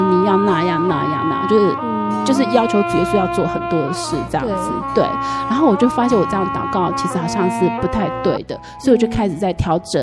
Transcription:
Already playing: A#2 D#4
0.89 C#4
1.78 D#4
2.36 F4
3.60 F4
3.87 F#4
3.95 F4
4.04 D#4
4.14 F4
4.50 D#4
4.81 A#2 C#4
5.71 D#4
6.01 C#4
6.90 C#4
7.11 C4
7.20 A#3
7.78 C4

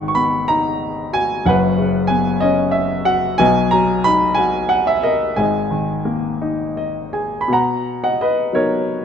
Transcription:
Already playing: G#1 G#2 D#3 F#5 C#6
0.08 C#6
0.15 B3 B5
0.48 D#4 A#5
1.13 F#4 G#5
1.45 F#1 F#2 B4 F#5
1.78 C#3
2.07 B3 G#5
2.40 C#4 D#5
2.71 E5
3.05 F#4 F#5
3.38 B1 B2 D#5 G#5
3.71 F#3 A#5
4.04 D#4 B5
4.35 F#4 G#5
4.69 F#5
4.87 E5
5.03 A#4 D#5
5.36 G#1 G#2 D#5 G#5
5.71 D#3
6.05 A#3
6.42 D#4
6.77 D#5
7.13 G#4 G#5
7.41 B5
7.48 B2
7.53 F#5 A#5
8.04 D#5 F#5
8.21 B4 D#5
8.53 F#3 B3 D#4 A#4 C#5

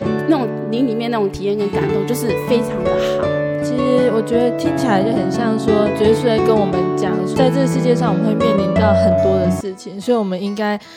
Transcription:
0.01 D3 A3 F#4
0.06 D5
1.73 D3 A4
1.81 G4
1.89 A4
2.12 D4
2.29 B4
2.47 A3
2.85 F#4 C#5
3.23 D3 D5
3.61 D4
3.78 C#5
3.97 G#3 B4
4.33 E4
4.65 C#3 E4
5.01 G3
5.16 F#4
5.34 A3
5.68 E4 G4
5.86 B4
6.04 D3 A4
6.38 A3 F#4
6.56 G4
6.73 D4 F#4
7.06 A3
7.36 E3 A4
7.72 G3
8.06 C#4
8.40 G3 C#5
8.58 D5
8.76 F#2 E5
9.11 D3
9.44 F#3

